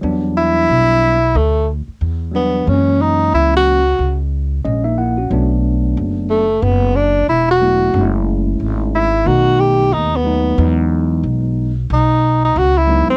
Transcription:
0.01 E2 F#3 G3 B3 D4
0.37 E4
0.69 B1
1.35 D2 A3
1.88 muted upright bass stroke
2.01 E2
2.32 F#3 G3 B3 D4
2.64 F#2 E3 G#3 A#3 C4
2.68 C#4
2.74 C#4
3.02 D#4
3.33 C#2 E4
3.57 F#4
3.99 C#2
4.64 A#1 G#3 C#4 D#5
4.84 A#3 D#4 E5
4.98 A#3 E4 F#5
5.17 C#4 F#4
5.30 B1 F#3 A3 B3 D4
5.97 F#1
6.30 A3
6.62 F#1 B3
6.96 D4
7.28 E1 E4
7.51 F#4
7.60 F#3 A3 B3 E4
7.92 F#1 G#3 A3 C#4 D#4
8.02 E4
8.60 G#1
8.95 E4
9.25 B1 D#3 A3 B3 D#4 F#4
9.60 G4
9.92 D#2 D#4
10.16 B3
10.24 F#3 A3 B3 D#4
10.56 E2 F#3 G3 B3 D#4
10.64 G#3
11.24 B1
11.90 B1 D#4
12.45 D#4
12.56 C#2 F#4
12.78 E4
12.87 F#3 G#3 B3 D#4
13.08 C4, muted upright bass stroke

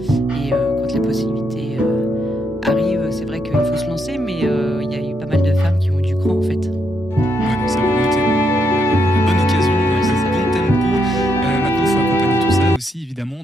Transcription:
Already playing: G3 F#4 B4
0.09 B1
0.52 C#5
0.94 A3 E4 A4
1.78 A3 E4 A4 B4
2.67 A3 E4 A4 C#5
3.53 B1 D5
4.41 A3 F#4 A4
5.33 F#2 C#5
6.25 A3 F#4 A4
7.17 B1 A3 F#4 A4 B4
7.39 A3
7.61 D4 B4
7.83 F#4
8.26 A3
8.49 B4
8.71 F#4
8.92 F#2 C#4
9.15 A3
9.36 B4
9.59 F#4
10.03 A3
10.25 B4
10.46 F#4
10.67 B1 B3 G4 B4 F#5
10.91 G3
11.13 B4
11.36 F#5
11.60 E4
11.81 G3
12.03 B4
12.26 F#5
12.49 F#2
12.69 G3

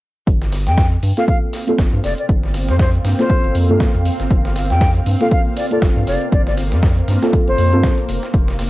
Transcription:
0.27 G1 C4, kick, closed hi-hat
0.42 A#3, snare
0.52 snare, closed hi-hat, open hi-hat
0.57 F5
0.67 F2 G5, snare, closed hi-hat
0.78 kick, snare, closed hi-hat
0.92 closed hi-hat
1.03 G2, closed hi-hat, open hi-hat
1.17 A#3 C4 F4 A4 F5, snare, closed hi-hat
1.28 F5, kick, closed hi-hat
1.53 snare, closed hi-hat, open hi-hat
1.67 A#3 C4 F4 A4, closed hi-hat
1.78 G1, kick, snare, closed hi-hat
1.93 G2
2.04 F1 D5, snare, closed hi-hat, open hi-hat
2.18 D5, closed hi-hat
2.29 G1, kick, closed hi-hat
2.43 snare
2.54 snare, closed hi-hat, open hi-hat
2.68 F2 C5, snare, closed hi-hat
2.79 C5, kick, snare, closed hi-hat
2.94 closed hi-hat
3.05 G2, snare, closed hi-hat, open hi-hat
3.19 A#3 C4 F4 A4 C5, snare, closed hi-hat
3.30 kick, closed hi-hat
3.44 G1, closed hi-hat
3.55 F2, closed hi-hat, open hi-hat
3.69 G2 A#3 C4 F4 A4, closed hi-hat
3.80 kick, snare, closed hi-hat
3.95 F2, closed hi-hat
4.05 open hi-hat
4.20 G1, snare, closed hi-hat
4.31 G1, kick, closed hi-hat
4.45 snare
4.56 snare, closed hi-hat, open hi-hat
4.70 F2 G5, snare, closed hi-hat
4.81 kick, snare, closed hi-hat
4.95 closed hi-hat
5.06 G2, closed hi-hat, open hi-hat
5.20 A#3 C4 F4 A4 F5, snare, closed hi-hat
5.31 F5, kick, closed hi-hat
5.57 D5, snare, closed hi-hat, open hi-hat
5.70 A#3 C4 F4 A4 D5, closed hi-hat
5.82 G1, kick, snare, closed hi-hat
5.96 G2
6.07 F1 D5, snare, closed hi-hat, open hi-hat
6.21 closed hi-hat
6.32 G1 D5, kick, closed hi-hat
6.47 D5, snare
6.57 snare, closed hi-hat, open hi-hat
6.72 F2, snare, closed hi-hat
6.83 kick, snare, closed hi-hat
6.97 closed hi-hat
7.08 G2, snare, closed hi-hat, open hi-hat
7.22 A#3 C4 F4 A4, snare, closed hi-hat
7.33 kick, closed hi-hat
7.47 G1 C5, closed hi-hat
7.58 F2, closed hi-hat, open hi-hat
7.72 G2 A#3 C4 F4 A4, closed hi-hat
7.84 kick, snare, closed hi-hat
7.98 closed hi-hat
8.09 F1, open hi-hat
8.23 snare, closed hi-hat
8.34 F1 D#4, kick, closed hi-hat
8.48 snare
8.59 snare, closed hi-hat, open hi-hat

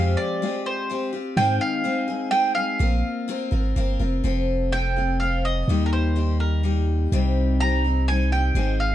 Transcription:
Already playing: F2 F3 G#3 C4 F4 G4 F5
0.17 D5
0.42 G#3 C4 F4 G4
0.66 C5
0.90 G#3 C4 F4 G4
1.13 C4 F4 G4
1.37 G#2 D#3 G#3 C4 D#4 G#4 G5
1.61 F5
1.84 G#3 C4 D#4 G#4
2.08 G#3 C4 D#4 G#4
2.31 G#3 C4 D#4 G#4 G5
2.55 G#3 C4 D#4 G#4 F5
2.79 A#1 A#3 C4 F4 A#4
3.28 A#3 C4 F4 A#4
3.51 G#1 C4 F4 A#4
3.76 G1 A#3 C4 F4 A#4
3.99 F1 C4 F4 A#4
4.24 F1 F3 C4 F4 A4
4.72 F3 C4 F4 A4 G5
4.96 C4 F4 A4
5.20 F3 C4 F4 A4 F5
5.45 D#5
5.68 D#2 D#3 G3 A#3 D#4 G4
5.86 A#4
5.93 C5
6.16 G3 A#3 D#4 G4
6.40 A#4
6.63 G3 A#3 D#4 G4
7.12 C2 C3 G3 C4 D#4 G4
7.60 G3 C4 D#4 G4 A#5
7.84 C4 D#4 G4
8.08 G3 C4 D#4 G4 G#5
8.32 C4 D#4 G4 G5
8.55 G#1 G#2 D#3 G#3 C4 D#4 G#4
8.80 F5

